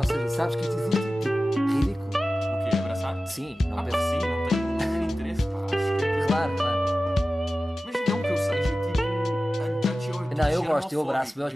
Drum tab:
HH |xxxxxxxxxxxx|xxxxxxxxxxxx|xxxxxxxxxxxx|
SD |---o-----o--|---o-----o--|---o-----o-o|
BD |o-----o-----|o-----o-----|o----oo----o|